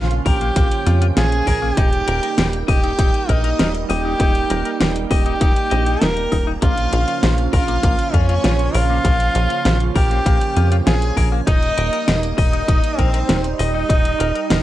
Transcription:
Already playing: A#1 C#3 F3 A#3 C#4 F4 F5
0.11 closed hi-hat
0.26 A#1 G4 A#4 G5, kick, open hi-hat
0.41 A#3, closed hi-hat
0.56 A#1 A#3, kick, closed hi-hat
0.71 closed hi-hat
0.86 F2 F4, closed hi-hat
1.02 F4, closed hi-hat
1.17 A#1 F4 G#4 G#5, snare, closed hi-hat
1.32 closed hi-hat
1.47 A#1 A#4, kick, open hi-hat
1.62 A#3
1.77 D#1 G3 D#4 G4 G5, kick, closed hi-hat
1.93 closed hi-hat
2.08 D#1 A#4, closed hi-hat
2.23 A#4, closed hi-hat
2.38 D#1 A#4, snare, closed hi-hat
2.53 closed hi-hat
2.68 D#1 G4 D#5 G5, kick, open hi-hat
2.83 D#4, closed hi-hat
2.99 D#1 D#4, kick, closed hi-hat
3.14 closed hi-hat
3.29 A#1 D#4 A#4 D#5, kick, closed hi-hat
3.44 A#4, closed hi-hat
3.59 D#1 A#4, snare, closed hi-hat
3.74 closed hi-hat
3.89 D#1 G4 D#5 G5, open hi-hat
4.05 D#4
4.20 D#1 D#4, kick, closed hi-hat
4.35 closed hi-hat
4.50 D#1 A#4, closed hi-hat
4.65 A#4, closed hi-hat
4.80 D#1 A#4, snare, closed hi-hat
4.96 closed hi-hat
5.11 D#1 G4 D#5 G5, kick, open hi-hat
5.26 D#4, closed hi-hat
5.41 D#1 D#4, kick, closed hi-hat
5.56 closed hi-hat
5.71 A#1 D#5, closed hi-hat
5.86 D#4, closed hi-hat
6.02 D#1 D#4 A#4 A#5, snare, closed hi-hat
6.17 closed hi-hat
6.32 D#1 D#4, kick, open hi-hat
6.47 D#4
6.62 A#1 C#3 F3 A#3 C#4 F4 F5, kick, closed hi-hat
6.77 closed hi-hat
6.92 A#1 F4, closed hi-hat
7.08 F4, closed hi-hat
7.23 A#1 F4, snare, closed hi-hat
7.38 closed hi-hat
7.53 A#1 F4 A#4 F5, kick, open hi-hat
7.68 A#3, closed hi-hat
7.83 A#1 A#3, kick, closed hi-hat
7.99 closed hi-hat
8.14 F2 C#4 F4 C#5, kick, closed hi-hat
8.29 F4, closed hi-hat
8.44 A#1 F4, snare, closed hi-hat
8.59 closed hi-hat
8.74 A#1 F4 A#4 F5, open hi-hat
8.89 A#3
9.05 A#1 A#3, kick, closed hi-hat
9.20 closed hi-hat
9.35 A#1 F4, closed hi-hat
9.50 F4, closed hi-hat
9.65 A#1 F4, snare, closed hi-hat
9.80 closed hi-hat
9.96 A#1 G4 A#4 G5, kick, open hi-hat
10.11 A#3, closed hi-hat
10.26 A#1 A#3, kick, closed hi-hat
10.41 closed hi-hat
10.56 F2 F4, closed hi-hat
10.71 F4, closed hi-hat
10.86 A#1 F4 G#4 G#5, snare, closed hi-hat
11.02 closed hi-hat
11.17 A#1 A#4, kick, open hi-hat
11.32 A#3
11.47 D#1 G3 A#3 D#4 D#5, kick, closed hi-hat
11.62 closed hi-hat
11.78 D#1 A#4, closed hi-hat
11.93 A#4, closed hi-hat
12.08 D#1 A#4, snare, closed hi-hat
12.23 closed hi-hat
12.38 D#1 D#4 D#5, kick, open hi-hat
12.53 D#4, closed hi-hat
12.68 D#1 D#4, kick, closed hi-hat
12.84 closed hi-hat
12.98 A#1 C4 A#4 C5, kick, closed hi-hat
13.14 A#4, closed hi-hat
13.29 D#1 A#4, snare, closed hi-hat
13.44 closed hi-hat
13.59 D#1 D#4 D#5, open hi-hat
13.74 D#4
13.89 D#1 D#4, kick, closed hi-hat
14.05 closed hi-hat
14.20 D#1 A#4, closed hi-hat
14.35 A#4, closed hi-hat
14.50 D#1 A#4, snare, closed hi-hat

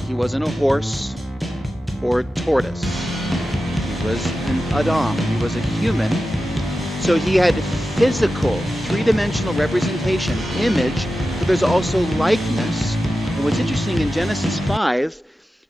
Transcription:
0.00 A1
0.23 A1, kick, closed hi-hat
0.46 A1, snare, closed hi-hat
0.69 A2, kick, closed hi-hat
0.93 C2, kick, closed hi-hat
1.17 C2, closed hi-hat
1.40 C2, snare, closed hi-hat
1.64 C2, kick, closed hi-hat
1.87 C2, kick, closed hi-hat
2.11 C2, kick, closed hi-hat
2.35 C2, snare, closed hi-hat
2.60 F2, kick, closed hi-hat
2.83 F1 F3 G#3 C4 F4, kick, crash
3.07 F1 G#3 C4 F4, open hi-hat
3.30 F1 F3 G#3 C4 F4, snare, open hi-hat
3.53 F1 G#3 C4 F4, kick, open hi-hat
3.77 F1 F3 G#3 C4 F4, kick, open hi-hat
4.00 F1 F3 G#3 C4 F4, kick, open hi-hat
4.14 snare
4.23 F1 F3 G#3 C4 F4, snare, open hi-hat
4.47 F1 G#3 C4 F4, kick, open hi-hat
4.70 A1 A2 E3 A3 C#4 E4, kick, open hi-hat
4.94 A1 A3 C#4 E4, open hi-hat
5.16 A1 A2 E3 A3 C#4 E4, snare, open hi-hat
5.39 A1 A3 C#4 E4, kick, open hi-hat
5.63 A1 E3 A3 C#4 E4, kick, open hi-hat
5.86 A1 A2 E3 A3 C#4 E4, kick, open hi-hat
6.09 A1 E3 A3 C#4 E4, snare, open hi-hat
6.33 F1 A3 C#4 E4, kick, open hi-hat
6.55 G1 G2 D3 G3 B3 D4, kick, open hi-hat
6.79 G1 B3 D4, open hi-hat
6.83 G3
7.02 G1 G2 D3 G3 B3 D4, snare, open hi-hat
7.24 G1 G3 B3 D4, kick, open hi-hat
7.48 G1 D3 G3 B3 D4, kick, open hi-hat
7.71 G1 G2 D3 G3 B3 D4, kick, open hi-hat
7.94 G1 D3 G3 B3 D4, snare, open hi-hat
8.17 G1 G3 B3 D4, kick, open hi-hat
8.41 A#1 A#2 D3 F3 A#3 D4, kick, open hi-hat
8.64 A#1 F3 A#3 D4, open hi-hat
8.87 A#1 A#2 D3 F3 A#3 D4, snare, open hi-hat
9.11 A#1 F3 A#3 D4, kick, open hi-hat
9.35 A#1 D3 F3 A#3 D4, kick, open hi-hat
9.56 A#1 A#2 D3 F3 A#3 D4, kick, open hi-hat
9.80 A#1 D3 F3 A#3 D4, snare, open hi-hat
10.03 A#1 F3 A#3 D4, kick, open hi-hat
10.26 F1 F3 G#3 C4 F4, kick, crash
10.49 F1 G#3 C4 F4, open hi-hat
10.73 F1 F3 G#3 C4 F4, snare, open hi-hat
10.96 F1 G#3 C4 F4, kick, open hi-hat
11.18 F1 F3 G#3 C4 F4, kick, open hi-hat
11.41 F1 F3 G#3 C4 F4, kick, open hi-hat
11.57 snare
11.64 F1 F3 G#3 C4 F4, snare, open hi-hat
11.87 A#1 G#3 C4 F4, kick, open hi-hat
12.11 A1 A2 E3 A3 C#4 E4, kick, open hi-hat
12.35 A1 A3 C#4 E4, open hi-hat
12.57 A1 A2 E3 A3 C#4 E4, snare, open hi-hat
12.81 A1 A3 C#4 E4, kick, open hi-hat
13.04 A1 E3 A3 C#4 E4, kick, open hi-hat
13.26 A1 A2 E3 A3 C#4 E4, kick, open hi-hat
13.51 A1 E3 A3 C#4 E4, snare, open hi-hat
13.73 A1 A3 C#4 E4, kick, open hi-hat
13.96 G1 G2 D3 G3 B3 D4, kick, open hi-hat
14.19 G1 G3 B3 D4, open hi-hat
14.43 G1 G2 D3 G3 B3 D4, snare, open hi-hat
14.66 G1 G3 B3 D4, kick, open hi-hat

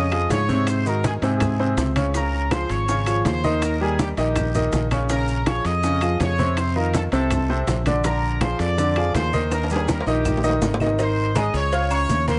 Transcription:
Already playing: F2 D#5 D#6
0.12 F3 F4 G#4, high conga, high timbale, claves
0.30 G#2 C#5 C#6, high bongo, low bongo, high conga, high timbale, low timbale, short guiro, maracas
0.49 C3 C4 C5, high conga, short guiro, maracas
0.67 C5 C6, high bongo, high conga, high timbale, long guiro, claves, maracas
0.86 D#3 D#4 F#4 A#4 A#5, high conga, maracas
1.04 G#4 G#5, high bongo, high conga, high timbale, short guiro, maracas
1.22 G#2 C3 C4 G#4 C5 G#5, high bongo, high conga, high timbale, short guiro, maracas
1.40 high bongo, high conga, low conga, high timbale, long guiro, claves, maracas
1.59 C3 C4 C5, high bongo, high conga
1.77 C#2, high bongo, low bongo, high conga, high timbale, short guiro, maracas
1.96 C#3 C#4 C#5, high bongo, high conga, high timbale, short guiro, claves, maracas
2.14 C#3 C#4 A#4 C#5 A#5, high bongo, high conga, high timbale, long guiro, maracas
2.33 high conga
2.51 F3 F4 G#4 C5 C6, high bongo, high conga, high timbale, short guiro, claves, maracas
2.69 G#1 C#5 C#6, high conga, high timbale, short guiro, maracas
2.88 C#3 C#4 C#5, high bongo, high conga, long guiro, maracas
3.06 F3 F4 G#4, high conga, high timbale, claves, maracas
3.25 D#2 C5 C6, high bongo, low bongo, high conga, high timbale, low timbale, short guiro, maracas
3.44 D#3 D#4 D#5, high conga, short guiro, maracas
3.62 A#4 A#5, high bongo, high conga, high timbale, long guiro, claves, maracas
3.81 G3 G4 G#4 A#4 G#5, high conga
3.99 G4 G5, high bongo, high conga, high timbale, short guiro, maracas
4.17 A#1 D#3 D#4 G4 D#5 G5, high bongo, high conga, high timbale, short guiro, maracas
4.36 high bongo, high conga, low conga, high timbale, long guiro, claves, maracas
4.54 D#3 D#4 D#5, high bongo, high conga, low conga, maracas
4.72 A#1, high bongo, low bongo, high conga, high timbale, short guiro, maracas
4.91 C#3 C#4 C#5, high bongo, high conga, high timbale, short guiro, claves, maracas
5.09 C#3 C#4 A#4 C#5 A#5, high bongo, high conga, high timbale, long guiro, maracas
5.28 high conga, maracas
5.46 F3 F4 G#4 C#5 C#6, high bongo, high conga, high timbale, short guiro, claves, maracas
5.65 F2 D#5 D#6, high conga, high timbale, short guiro, maracas
5.83 C#3 C#4 C#5, high bongo, high conga, long guiro, maracas
6.01 F3 F4 G#4, high conga, high timbale, claves, maracas
6.20 F2 C#5 C#6, high bongo, low bongo, high conga, high timbale, low timbale, short guiro, maracas
6.38 C3 C4 C5, high conga, short guiro, maracas
6.57 C5 C6, high bongo, high conga, high timbale, long guiro, claves, maracas
6.76 D#3 D#4 F4 A#4 A#5, high conga
6.94 A4 A5, high bongo, high conga, high timbale, short guiro, maracas
7.12 C2 C3 C4 A4 C5 A5, high bongo, high conga, high timbale, short guiro, maracas
7.31 high bongo, high conga, low conga, high timbale, long guiro, claves, maracas
7.49 C3 C4 C5, high bongo, high conga
7.67 A#1, high bongo, low bongo, high conga, high timbale, low timbale, short guiro, maracas
7.86 D3 D4 D5, high bongo, high conga, high timbale, short guiro, claves, maracas
8.04 D3 D4 A#4 D5 A#5, high bongo, high timbale, long guiro, maracas
8.23 high conga
8.41 F3 F4 G#4 C5 C6, high bongo, high conga, high timbale, short guiro, claves, maracas
8.59 F2 D5 D6, high conga, high timbale, short guiro, maracas
8.78 D3 D4 D5, high bongo, high conga, long guiro, maracas
8.96 F3 F4 G#4, high conga, high timbale, claves
9.14 D#2 C5 C6, high bongo, low bongo, high conga, high timbale, low timbale, short guiro, maracas
9.33 D#3 D#4 D#5, high conga, short guiro, maracas
9.51 A#4 A#5, high bongo, high conga, high timbale, long guiro, claves, maracas
9.64 high timbale
9.70 G3 G4 G#4 A#4 G#5, high conga, maracas
9.76 high timbale
9.88 A#4 A#5, high bongo, high conga, high timbale, short guiro, maracas
10.01 low timbale
10.06 A#1 D#3 D#4 G4 D#5 G5, high bongo, high conga, short guiro, maracas
10.25 high bongo, high conga, low conga, long guiro, claves, maracas
10.37 low timbale
10.44 D#3 D#4 D#5, high bongo, high conga, maracas
10.50 low timbale
10.62 G#1, high bongo, low bongo, high conga, low timbale, short guiro, maracas
10.74 low timbale
10.80 D#3 D#4 D#5, high bongo, high conga, short guiro, claves, maracas
10.86 low timbale
10.98 D#3 D#4 C5 D#5 C6, cowbell, high conga, long guiro, maracas
11.17 high conga
11.35 G#3 G#4 D#5 G#5 D#6, cowbell, high conga, low agogo, short guiro, claves, maracas
11.54 C#2 C#5 C#6, cowbell, high conga, short guiro, maracas
11.72 F4 F5 F6, cowbell, high conga, low agogo, long guiro, maracas
11.90 C#4 C#5 C#6, high conga, low agogo, claves, maracas
12.09 D#2, cowbell, high conga, low timbale, short guiro, maracas
12.28 A#3 A#4 C5 A#5 C6, cowbell, high conga, low agogo, short guiro, maracas

